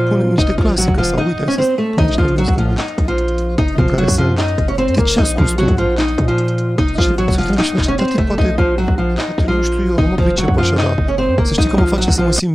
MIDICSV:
0, 0, Header, 1, 4, 480
1, 0, Start_track
1, 0, Key_signature, -5, "minor"
1, 0, Tempo, 400000
1, 457, Time_signature, 4, 2, 24, 8
1, 14875, End_track
2, 0, Start_track
2, 0, Title_t, "Steel-string acoustic guitar"
2, 0, Program_c, 0, 25
2, 0, Note_on_c, 0, 53, 65
2, 0, Note_on_c, 0, 65, 81
2, 421, Note_off_c, 0, 65, 0
2, 426, Note_off_c, 0, 53, 0
2, 456, Note_on_c, 0, 63, 101
2, 465, Note_on_c, 0, 75, 77
2, 666, Note_off_c, 0, 63, 0
2, 672, Note_off_c, 0, 75, 0
2, 696, Note_on_c, 0, 65, 79
2, 707, Note_on_c, 0, 53, 59
2, 907, Note_off_c, 0, 65, 0
2, 912, Note_off_c, 0, 53, 0
2, 937, Note_on_c, 0, 66, 83
2, 946, Note_on_c, 0, 54, 71
2, 1147, Note_off_c, 0, 66, 0
2, 1152, Note_off_c, 0, 54, 0
2, 1176, Note_on_c, 0, 65, 77
2, 1185, Note_on_c, 0, 53, 59
2, 1386, Note_off_c, 0, 65, 0
2, 1392, Note_off_c, 0, 53, 0
2, 1415, Note_on_c, 0, 63, 94
2, 1424, Note_on_c, 0, 75, 66
2, 1754, Note_off_c, 0, 63, 0
2, 1759, Note_off_c, 0, 75, 0
2, 1774, Note_on_c, 0, 61, 88
2, 1784, Note_on_c, 0, 73, 59
2, 1881, Note_off_c, 0, 61, 0
2, 1886, Note_off_c, 0, 73, 0
2, 1896, Note_on_c, 0, 60, 83
2, 1907, Note_on_c, 0, 72, 67
2, 2107, Note_off_c, 0, 60, 0
2, 2113, Note_off_c, 0, 72, 0
2, 2135, Note_on_c, 0, 57, 84
2, 2145, Note_on_c, 0, 69, 65
2, 2346, Note_off_c, 0, 57, 0
2, 2352, Note_off_c, 0, 69, 0
2, 2376, Note_on_c, 0, 63, 98
2, 2387, Note_on_c, 0, 75, 75
2, 2587, Note_off_c, 0, 63, 0
2, 2593, Note_off_c, 0, 75, 0
2, 2616, Note_on_c, 0, 65, 88
2, 2626, Note_on_c, 0, 53, 69
2, 2826, Note_off_c, 0, 65, 0
2, 2832, Note_off_c, 0, 53, 0
2, 2857, Note_on_c, 0, 66, 93
2, 2866, Note_on_c, 0, 54, 66
2, 3067, Note_off_c, 0, 66, 0
2, 3072, Note_off_c, 0, 54, 0
2, 3095, Note_on_c, 0, 65, 74
2, 3105, Note_on_c, 0, 53, 55
2, 3306, Note_off_c, 0, 65, 0
2, 3312, Note_off_c, 0, 53, 0
2, 3337, Note_on_c, 0, 63, 75
2, 3347, Note_on_c, 0, 75, 59
2, 3676, Note_off_c, 0, 63, 0
2, 3681, Note_off_c, 0, 75, 0
2, 3697, Note_on_c, 0, 65, 80
2, 3707, Note_on_c, 0, 53, 56
2, 4261, Note_off_c, 0, 65, 0
2, 4266, Note_off_c, 0, 53, 0
2, 4296, Note_on_c, 0, 63, 99
2, 4305, Note_on_c, 0, 75, 75
2, 4507, Note_off_c, 0, 63, 0
2, 4512, Note_off_c, 0, 75, 0
2, 4537, Note_on_c, 0, 65, 82
2, 4546, Note_on_c, 0, 53, 62
2, 4747, Note_off_c, 0, 65, 0
2, 4752, Note_off_c, 0, 53, 0
2, 4776, Note_on_c, 0, 66, 86
2, 4785, Note_on_c, 0, 54, 68
2, 4986, Note_off_c, 0, 66, 0
2, 4992, Note_off_c, 0, 54, 0
2, 5018, Note_on_c, 0, 65, 80
2, 5027, Note_on_c, 0, 53, 59
2, 5228, Note_off_c, 0, 65, 0
2, 5233, Note_off_c, 0, 53, 0
2, 5258, Note_on_c, 0, 63, 88
2, 5267, Note_on_c, 0, 75, 67
2, 5596, Note_off_c, 0, 63, 0
2, 5601, Note_off_c, 0, 75, 0
2, 5619, Note_on_c, 0, 61, 80
2, 5628, Note_on_c, 0, 73, 60
2, 5723, Note_off_c, 0, 61, 0
2, 5728, Note_off_c, 0, 73, 0
2, 5738, Note_on_c, 0, 60, 85
2, 5748, Note_on_c, 0, 72, 70
2, 5948, Note_off_c, 0, 60, 0
2, 5953, Note_off_c, 0, 72, 0
2, 5976, Note_on_c, 0, 58, 83
2, 5986, Note_on_c, 0, 70, 64
2, 6186, Note_off_c, 0, 58, 0
2, 6192, Note_off_c, 0, 70, 0
2, 6218, Note_on_c, 0, 63, 100
2, 6228, Note_on_c, 0, 75, 76
2, 6428, Note_off_c, 0, 63, 0
2, 6433, Note_off_c, 0, 75, 0
2, 6459, Note_on_c, 0, 65, 87
2, 6468, Note_on_c, 0, 53, 70
2, 6668, Note_off_c, 0, 65, 0
2, 6673, Note_off_c, 0, 53, 0
2, 6698, Note_on_c, 0, 66, 95
2, 6708, Note_on_c, 0, 54, 64
2, 6908, Note_off_c, 0, 66, 0
2, 6913, Note_off_c, 0, 54, 0
2, 6937, Note_on_c, 0, 65, 73
2, 6947, Note_on_c, 0, 53, 55
2, 7147, Note_off_c, 0, 65, 0
2, 7153, Note_off_c, 0, 53, 0
2, 7176, Note_on_c, 0, 63, 88
2, 7186, Note_on_c, 0, 75, 67
2, 7515, Note_off_c, 0, 63, 0
2, 7520, Note_off_c, 0, 75, 0
2, 7536, Note_on_c, 0, 65, 80
2, 7546, Note_on_c, 0, 53, 64
2, 8100, Note_off_c, 0, 65, 0
2, 8106, Note_off_c, 0, 53, 0
2, 8137, Note_on_c, 0, 63, 100
2, 8146, Note_on_c, 0, 75, 77
2, 8347, Note_off_c, 0, 63, 0
2, 8352, Note_off_c, 0, 75, 0
2, 8375, Note_on_c, 0, 65, 78
2, 8386, Note_on_c, 0, 53, 63
2, 8586, Note_off_c, 0, 65, 0
2, 8592, Note_off_c, 0, 53, 0
2, 8617, Note_on_c, 0, 66, 81
2, 8627, Note_on_c, 0, 54, 72
2, 8827, Note_off_c, 0, 66, 0
2, 8833, Note_off_c, 0, 54, 0
2, 8857, Note_on_c, 0, 65, 77
2, 8867, Note_on_c, 0, 53, 61
2, 9067, Note_off_c, 0, 65, 0
2, 9072, Note_off_c, 0, 53, 0
2, 9096, Note_on_c, 0, 63, 96
2, 9106, Note_on_c, 0, 75, 65
2, 9435, Note_off_c, 0, 63, 0
2, 9440, Note_off_c, 0, 75, 0
2, 9457, Note_on_c, 0, 61, 87
2, 9466, Note_on_c, 0, 73, 58
2, 9562, Note_off_c, 0, 61, 0
2, 9567, Note_off_c, 0, 73, 0
2, 9578, Note_on_c, 0, 60, 84
2, 9588, Note_on_c, 0, 72, 68
2, 9788, Note_off_c, 0, 60, 0
2, 9793, Note_off_c, 0, 72, 0
2, 9815, Note_on_c, 0, 57, 85
2, 9825, Note_on_c, 0, 69, 66
2, 10026, Note_off_c, 0, 57, 0
2, 10031, Note_off_c, 0, 69, 0
2, 10057, Note_on_c, 0, 63, 100
2, 10066, Note_on_c, 0, 75, 76
2, 10267, Note_off_c, 0, 63, 0
2, 10272, Note_off_c, 0, 75, 0
2, 10297, Note_on_c, 0, 65, 84
2, 10306, Note_on_c, 0, 53, 68
2, 10507, Note_off_c, 0, 65, 0
2, 10512, Note_off_c, 0, 53, 0
2, 10536, Note_on_c, 0, 66, 88
2, 10546, Note_on_c, 0, 54, 65
2, 10747, Note_off_c, 0, 66, 0
2, 10752, Note_off_c, 0, 54, 0
2, 10775, Note_on_c, 0, 65, 71
2, 10784, Note_on_c, 0, 53, 54
2, 10986, Note_off_c, 0, 65, 0
2, 10991, Note_off_c, 0, 53, 0
2, 11015, Note_on_c, 0, 63, 74
2, 11025, Note_on_c, 0, 75, 58
2, 11355, Note_off_c, 0, 63, 0
2, 11360, Note_off_c, 0, 75, 0
2, 11375, Note_on_c, 0, 65, 77
2, 11385, Note_on_c, 0, 53, 55
2, 11940, Note_off_c, 0, 65, 0
2, 11946, Note_off_c, 0, 53, 0
2, 11975, Note_on_c, 0, 63, 100
2, 11985, Note_on_c, 0, 75, 75
2, 12186, Note_off_c, 0, 63, 0
2, 12192, Note_off_c, 0, 75, 0
2, 12216, Note_on_c, 0, 65, 80
2, 12226, Note_on_c, 0, 53, 64
2, 12427, Note_off_c, 0, 65, 0
2, 12432, Note_off_c, 0, 53, 0
2, 12456, Note_on_c, 0, 66, 90
2, 12465, Note_on_c, 0, 54, 67
2, 12666, Note_off_c, 0, 66, 0
2, 12672, Note_off_c, 0, 54, 0
2, 12697, Note_on_c, 0, 65, 81
2, 12706, Note_on_c, 0, 53, 61
2, 12907, Note_off_c, 0, 65, 0
2, 12912, Note_off_c, 0, 53, 0
2, 12938, Note_on_c, 0, 63, 91
2, 12947, Note_on_c, 0, 75, 67
2, 13276, Note_off_c, 0, 63, 0
2, 13281, Note_off_c, 0, 75, 0
2, 13297, Note_on_c, 0, 61, 78
2, 13306, Note_on_c, 0, 73, 61
2, 13402, Note_off_c, 0, 61, 0
2, 13407, Note_off_c, 0, 73, 0
2, 13416, Note_on_c, 0, 60, 83
2, 13425, Note_on_c, 0, 72, 69
2, 13626, Note_off_c, 0, 60, 0
2, 13632, Note_off_c, 0, 72, 0
2, 13655, Note_on_c, 0, 58, 83
2, 13664, Note_on_c, 0, 70, 62
2, 13866, Note_off_c, 0, 58, 0
2, 13871, Note_off_c, 0, 70, 0
2, 13895, Note_on_c, 0, 63, 100
2, 13905, Note_on_c, 0, 75, 73
2, 14106, Note_off_c, 0, 63, 0
2, 14112, Note_off_c, 0, 75, 0
2, 14135, Note_on_c, 0, 65, 87
2, 14146, Note_on_c, 0, 53, 67
2, 14346, Note_off_c, 0, 65, 0
2, 14352, Note_off_c, 0, 53, 0
2, 14374, Note_on_c, 0, 66, 95
2, 14384, Note_on_c, 0, 54, 64
2, 14586, Note_off_c, 0, 66, 0
2, 14591, Note_off_c, 0, 54, 0
2, 14616, Note_on_c, 0, 65, 73
2, 14626, Note_on_c, 0, 53, 54
2, 14827, Note_off_c, 0, 65, 0
2, 14832, Note_off_c, 0, 53, 0
2, 14875, End_track
3, 0, Start_track
3, 0, Title_t, "808-style bass"
3, 0, Program_c, 1, 38
3, 0, Note_on_c, 1, 46, 106
3, 428, Note_off_c, 1, 46, 0
3, 457, Note_on_c, 1, 29, 111
3, 688, Note_off_c, 1, 29, 0
3, 697, Note_on_c, 1, 33, 108
3, 1043, Note_off_c, 1, 33, 0
3, 1056, Note_on_c, 1, 29, 104
3, 1417, Note_off_c, 1, 29, 0
3, 2377, Note_on_c, 1, 34, 112
3, 2608, Note_off_c, 1, 34, 0
3, 2618, Note_on_c, 1, 34, 107
3, 2963, Note_off_c, 1, 34, 0
3, 2976, Note_on_c, 1, 34, 102
3, 3322, Note_off_c, 1, 34, 0
3, 3576, Note_on_c, 1, 34, 107
3, 4268, Note_off_c, 1, 34, 0
3, 4298, Note_on_c, 1, 30, 108
3, 4528, Note_off_c, 1, 30, 0
3, 4538, Note_on_c, 1, 30, 105
3, 4883, Note_off_c, 1, 30, 0
3, 4897, Note_on_c, 1, 42, 99
3, 5473, Note_off_c, 1, 42, 0
3, 5497, Note_on_c, 1, 30, 106
3, 5857, Note_on_c, 1, 42, 98
3, 5875, Note_off_c, 1, 30, 0
3, 5971, Note_off_c, 1, 42, 0
3, 5977, Note_on_c, 1, 30, 107
3, 6207, Note_off_c, 1, 30, 0
3, 6217, Note_on_c, 1, 34, 110
3, 6448, Note_off_c, 1, 34, 0
3, 6458, Note_on_c, 1, 34, 101
3, 6803, Note_off_c, 1, 34, 0
3, 6817, Note_on_c, 1, 34, 101
3, 7393, Note_off_c, 1, 34, 0
3, 7416, Note_on_c, 1, 46, 103
3, 8108, Note_off_c, 1, 46, 0
3, 8137, Note_on_c, 1, 29, 115
3, 8368, Note_off_c, 1, 29, 0
3, 8377, Note_on_c, 1, 33, 105
3, 8723, Note_off_c, 1, 33, 0
3, 8736, Note_on_c, 1, 29, 105
3, 8977, Note_on_c, 1, 33, 98
3, 8995, Note_off_c, 1, 29, 0
3, 9091, Note_off_c, 1, 33, 0
3, 9336, Note_on_c, 1, 29, 102
3, 9567, Note_off_c, 1, 29, 0
3, 9816, Note_on_c, 1, 29, 105
3, 10047, Note_off_c, 1, 29, 0
3, 10057, Note_on_c, 1, 34, 116
3, 10287, Note_off_c, 1, 34, 0
3, 10299, Note_on_c, 1, 34, 104
3, 10644, Note_off_c, 1, 34, 0
3, 10657, Note_on_c, 1, 34, 101
3, 11003, Note_off_c, 1, 34, 0
3, 11256, Note_on_c, 1, 34, 104
3, 11948, Note_off_c, 1, 34, 0
3, 11977, Note_on_c, 1, 30, 112
3, 12208, Note_off_c, 1, 30, 0
3, 12218, Note_on_c, 1, 30, 104
3, 12563, Note_off_c, 1, 30, 0
3, 12577, Note_on_c, 1, 42, 103
3, 13153, Note_off_c, 1, 42, 0
3, 13176, Note_on_c, 1, 30, 107
3, 13536, Note_on_c, 1, 42, 102
3, 13554, Note_off_c, 1, 30, 0
3, 13651, Note_off_c, 1, 42, 0
3, 13656, Note_on_c, 1, 30, 106
3, 13887, Note_off_c, 1, 30, 0
3, 13897, Note_on_c, 1, 34, 114
3, 14127, Note_off_c, 1, 34, 0
3, 14137, Note_on_c, 1, 34, 102
3, 14483, Note_off_c, 1, 34, 0
3, 14496, Note_on_c, 1, 34, 101
3, 14875, Note_off_c, 1, 34, 0
3, 14875, End_track
4, 0, Start_track
4, 0, Title_t, "Drums"
4, 457, Note_on_c, 9, 36, 117
4, 577, Note_off_c, 9, 36, 0
4, 698, Note_on_c, 9, 36, 101
4, 818, Note_off_c, 9, 36, 0
4, 1056, Note_on_c, 9, 36, 94
4, 1176, Note_off_c, 9, 36, 0
4, 2377, Note_on_c, 9, 36, 122
4, 2377, Note_on_c, 9, 42, 82
4, 2497, Note_off_c, 9, 36, 0
4, 2497, Note_off_c, 9, 42, 0
4, 2497, Note_on_c, 9, 42, 63
4, 2617, Note_off_c, 9, 42, 0
4, 2618, Note_on_c, 9, 36, 104
4, 2738, Note_off_c, 9, 36, 0
4, 2738, Note_on_c, 9, 42, 53
4, 2858, Note_off_c, 9, 42, 0
4, 2858, Note_on_c, 9, 42, 81
4, 2977, Note_on_c, 9, 36, 98
4, 2978, Note_off_c, 9, 42, 0
4, 2978, Note_on_c, 9, 42, 58
4, 3097, Note_off_c, 9, 36, 0
4, 3097, Note_off_c, 9, 42, 0
4, 3097, Note_on_c, 9, 42, 69
4, 3217, Note_off_c, 9, 42, 0
4, 3335, Note_on_c, 9, 39, 98
4, 3336, Note_on_c, 9, 42, 80
4, 3455, Note_off_c, 9, 39, 0
4, 3456, Note_off_c, 9, 42, 0
4, 3457, Note_on_c, 9, 42, 55
4, 3576, Note_off_c, 9, 42, 0
4, 3576, Note_on_c, 9, 36, 85
4, 3576, Note_on_c, 9, 42, 76
4, 3696, Note_off_c, 9, 36, 0
4, 3696, Note_off_c, 9, 42, 0
4, 3697, Note_on_c, 9, 42, 54
4, 3817, Note_off_c, 9, 42, 0
4, 3817, Note_on_c, 9, 42, 73
4, 3937, Note_off_c, 9, 42, 0
4, 3937, Note_on_c, 9, 42, 58
4, 4057, Note_off_c, 9, 42, 0
4, 4057, Note_on_c, 9, 42, 66
4, 4177, Note_off_c, 9, 42, 0
4, 4297, Note_on_c, 9, 36, 114
4, 4297, Note_on_c, 9, 42, 83
4, 4417, Note_off_c, 9, 36, 0
4, 4417, Note_off_c, 9, 42, 0
4, 4417, Note_on_c, 9, 42, 60
4, 4537, Note_off_c, 9, 42, 0
4, 4538, Note_on_c, 9, 36, 101
4, 4656, Note_on_c, 9, 42, 53
4, 4658, Note_off_c, 9, 36, 0
4, 4776, Note_off_c, 9, 42, 0
4, 4777, Note_on_c, 9, 42, 83
4, 4897, Note_off_c, 9, 42, 0
4, 4897, Note_on_c, 9, 36, 92
4, 4897, Note_on_c, 9, 42, 61
4, 5017, Note_off_c, 9, 36, 0
4, 5017, Note_off_c, 9, 42, 0
4, 5017, Note_on_c, 9, 42, 70
4, 5137, Note_off_c, 9, 42, 0
4, 5256, Note_on_c, 9, 39, 96
4, 5257, Note_on_c, 9, 42, 77
4, 5376, Note_off_c, 9, 39, 0
4, 5377, Note_off_c, 9, 42, 0
4, 5378, Note_on_c, 9, 42, 53
4, 5497, Note_on_c, 9, 36, 85
4, 5498, Note_off_c, 9, 42, 0
4, 5498, Note_on_c, 9, 42, 76
4, 5617, Note_off_c, 9, 36, 0
4, 5618, Note_off_c, 9, 42, 0
4, 5618, Note_on_c, 9, 42, 56
4, 5738, Note_off_c, 9, 42, 0
4, 5738, Note_on_c, 9, 42, 75
4, 5858, Note_off_c, 9, 42, 0
4, 5858, Note_on_c, 9, 42, 59
4, 5977, Note_off_c, 9, 42, 0
4, 5977, Note_on_c, 9, 36, 106
4, 5977, Note_on_c, 9, 42, 68
4, 6097, Note_off_c, 9, 36, 0
4, 6097, Note_off_c, 9, 42, 0
4, 6217, Note_on_c, 9, 36, 116
4, 6217, Note_on_c, 9, 42, 84
4, 6337, Note_off_c, 9, 36, 0
4, 6337, Note_off_c, 9, 42, 0
4, 6337, Note_on_c, 9, 42, 63
4, 6457, Note_off_c, 9, 42, 0
4, 6458, Note_on_c, 9, 36, 105
4, 6578, Note_off_c, 9, 36, 0
4, 6578, Note_on_c, 9, 42, 53
4, 6697, Note_off_c, 9, 42, 0
4, 6697, Note_on_c, 9, 42, 83
4, 6817, Note_off_c, 9, 42, 0
4, 6817, Note_on_c, 9, 36, 93
4, 6818, Note_on_c, 9, 42, 60
4, 6937, Note_off_c, 9, 36, 0
4, 6938, Note_off_c, 9, 42, 0
4, 6938, Note_on_c, 9, 42, 72
4, 7058, Note_off_c, 9, 42, 0
4, 7176, Note_on_c, 9, 39, 96
4, 7177, Note_on_c, 9, 42, 80
4, 7296, Note_off_c, 9, 39, 0
4, 7297, Note_off_c, 9, 42, 0
4, 7297, Note_on_c, 9, 42, 56
4, 7416, Note_on_c, 9, 36, 85
4, 7417, Note_off_c, 9, 42, 0
4, 7417, Note_on_c, 9, 42, 78
4, 7536, Note_off_c, 9, 36, 0
4, 7537, Note_off_c, 9, 42, 0
4, 7537, Note_on_c, 9, 42, 55
4, 7657, Note_off_c, 9, 42, 0
4, 7657, Note_on_c, 9, 42, 71
4, 7776, Note_off_c, 9, 42, 0
4, 7776, Note_on_c, 9, 42, 59
4, 7896, Note_off_c, 9, 42, 0
4, 7897, Note_on_c, 9, 42, 64
4, 8017, Note_off_c, 9, 42, 0
4, 8137, Note_on_c, 9, 36, 115
4, 8137, Note_on_c, 9, 42, 84
4, 8257, Note_off_c, 9, 36, 0
4, 8257, Note_off_c, 9, 42, 0
4, 8257, Note_on_c, 9, 42, 63
4, 8377, Note_off_c, 9, 42, 0
4, 8378, Note_on_c, 9, 36, 102
4, 8496, Note_on_c, 9, 42, 53
4, 8498, Note_off_c, 9, 36, 0
4, 8616, Note_off_c, 9, 42, 0
4, 8616, Note_on_c, 9, 42, 86
4, 8736, Note_off_c, 9, 42, 0
4, 8736, Note_on_c, 9, 36, 96
4, 8736, Note_on_c, 9, 42, 62
4, 8856, Note_off_c, 9, 36, 0
4, 8856, Note_off_c, 9, 42, 0
4, 8856, Note_on_c, 9, 42, 42
4, 8856, Note_on_c, 9, 46, 74
4, 8917, Note_off_c, 9, 42, 0
4, 8917, Note_on_c, 9, 42, 54
4, 8976, Note_off_c, 9, 46, 0
4, 8977, Note_off_c, 9, 42, 0
4, 8977, Note_on_c, 9, 42, 60
4, 9036, Note_off_c, 9, 42, 0
4, 9036, Note_on_c, 9, 42, 71
4, 9095, Note_on_c, 9, 39, 95
4, 9096, Note_off_c, 9, 42, 0
4, 9096, Note_on_c, 9, 42, 80
4, 9215, Note_off_c, 9, 39, 0
4, 9216, Note_off_c, 9, 42, 0
4, 9216, Note_on_c, 9, 42, 55
4, 9336, Note_off_c, 9, 42, 0
4, 9336, Note_on_c, 9, 36, 85
4, 9336, Note_on_c, 9, 39, 92
4, 9336, Note_on_c, 9, 42, 74
4, 9456, Note_off_c, 9, 36, 0
4, 9456, Note_off_c, 9, 39, 0
4, 9456, Note_off_c, 9, 42, 0
4, 9457, Note_on_c, 9, 42, 54
4, 9577, Note_off_c, 9, 42, 0
4, 9577, Note_on_c, 9, 42, 71
4, 9696, Note_off_c, 9, 42, 0
4, 9696, Note_on_c, 9, 42, 61
4, 9816, Note_off_c, 9, 42, 0
4, 9816, Note_on_c, 9, 36, 105
4, 9816, Note_on_c, 9, 42, 65
4, 9936, Note_off_c, 9, 36, 0
4, 9936, Note_off_c, 9, 42, 0
4, 10057, Note_on_c, 9, 36, 117
4, 10177, Note_off_c, 9, 36, 0
4, 10298, Note_on_c, 9, 36, 102
4, 10418, Note_off_c, 9, 36, 0
4, 10657, Note_on_c, 9, 36, 95
4, 10777, Note_off_c, 9, 36, 0
4, 11016, Note_on_c, 9, 39, 98
4, 11136, Note_off_c, 9, 39, 0
4, 11256, Note_on_c, 9, 36, 84
4, 11376, Note_off_c, 9, 36, 0
4, 11977, Note_on_c, 9, 36, 117
4, 12097, Note_off_c, 9, 36, 0
4, 12218, Note_on_c, 9, 36, 108
4, 12338, Note_off_c, 9, 36, 0
4, 12577, Note_on_c, 9, 36, 96
4, 12697, Note_off_c, 9, 36, 0
4, 12936, Note_on_c, 9, 39, 97
4, 13056, Note_off_c, 9, 39, 0
4, 13176, Note_on_c, 9, 36, 84
4, 13296, Note_off_c, 9, 36, 0
4, 13656, Note_on_c, 9, 36, 105
4, 13776, Note_off_c, 9, 36, 0
4, 13897, Note_on_c, 9, 36, 114
4, 14017, Note_off_c, 9, 36, 0
4, 14137, Note_on_c, 9, 36, 105
4, 14257, Note_off_c, 9, 36, 0
4, 14496, Note_on_c, 9, 36, 93
4, 14616, Note_off_c, 9, 36, 0
4, 14875, End_track
0, 0, End_of_file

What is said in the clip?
punem niște clasică sau uite, hai să pun niște muzică mai în care să... De ce asculti tu? Ce, se uită la mine și face, tati, poate, poate nu știu eu, nu mă pricep așa, dar să știi că mă face să mă simt